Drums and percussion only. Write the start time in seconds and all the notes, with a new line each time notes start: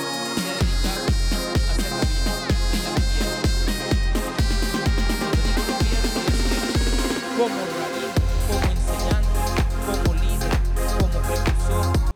0.02 closed hi-hat
0.13 closed hi-hat
0.25 closed hi-hat
0.37 snare, open hi-hat
0.49 closed hi-hat
0.61 kick, snare, closed hi-hat
0.72 closed hi-hat
0.84 snare, open hi-hat
0.96 closed hi-hat
1.08 kick, snare, closed hi-hat
1.20 closed hi-hat
1.31 snare, open hi-hat
1.43 closed hi-hat
1.55 kick, snare, closed hi-hat
1.67 closed hi-hat
1.79 snare, open hi-hat
1.91 closed hi-hat
2.02 kick, snare, closed hi-hat
2.14 closed hi-hat
2.26 snare, open hi-hat
2.38 closed hi-hat
2.50 kick, snare, closed hi-hat
2.62 closed hi-hat
2.73 snare, open hi-hat
2.85 closed hi-hat
2.97 kick, snare, closed hi-hat
3.09 closed hi-hat
3.20 snare, open hi-hat
3.32 closed hi-hat
3.44 kick, snare, closed hi-hat
3.56 closed hi-hat
3.68 snare, open hi-hat
3.80 closed hi-hat
3.91 kick, snare, closed hi-hat
4.03 closed hi-hat
4.15 snare, open hi-hat
4.27 closed hi-hat
4.38 kick, snare, closed hi-hat
4.50 snare, closed hi-hat
4.62 snare, open hi-hat
4.74 snare, closed hi-hat
4.86 kick, snare, closed hi-hat
4.98 snare, closed hi-hat
5.09 snare, open hi-hat
5.21 snare, closed hi-hat
5.33 kick, snare, closed hi-hat
5.45 snare, closed hi-hat
5.57 snare, open hi-hat
5.69 snare, closed hi-hat
5.80 kick, snare, closed hi-hat
5.92 snare, closed hi-hat
6.04 snare, open hi-hat
6.16 snare, closed hi-hat
6.28 kick, snare, closed hi-hat
6.33 snare
6.39 snare, closed hi-hat
6.45 snare
6.51 snare, open hi-hat
6.57 snare
6.63 snare, closed hi-hat
6.69 snare
6.75 kick, snare, closed hi-hat
6.81 snare
6.87 snare, closed hi-hat
6.93 snare
6.98 snare, open hi-hat
7.04 snare
7.10 snare, closed hi-hat
7.16 snare
8.16 kick, closed hi-hat, tambourine, crash
8.28 closed hi-hat, tambourine
8.40 open hi-hat
8.52 closed hi-hat, tambourine
8.64 kick, clap, closed hi-hat, tambourine
8.76 closed hi-hat, tambourine
8.87 open hi-hat
8.99 closed hi-hat, tambourine
9.11 kick, closed hi-hat, tambourine
9.23 closed hi-hat, tambourine
9.35 open hi-hat
9.47 closed hi-hat, tambourine
9.58 kick, clap, closed hi-hat, tambourine
9.70 closed hi-hat, tambourine
9.82 open hi-hat
9.94 tambourine
10.05 kick, closed hi-hat, tambourine
10.17 closed hi-hat, tambourine
10.29 open hi-hat
10.41 closed hi-hat, tambourine
10.53 kick, clap, closed hi-hat, tambourine
10.65 closed hi-hat, tambourine
10.76 open hi-hat
10.88 closed hi-hat, tambourine
11.00 kick, closed hi-hat, tambourine
11.12 closed hi-hat, tambourine
11.24 open hi-hat
11.36 closed hi-hat, tambourine
11.47 kick, clap, closed hi-hat, tambourine
11.59 closed hi-hat, tambourine
11.71 open hi-hat
11.83 closed hi-hat, tambourine
11.94 kick, closed hi-hat, tambourine
12.06 closed hi-hat, tambourine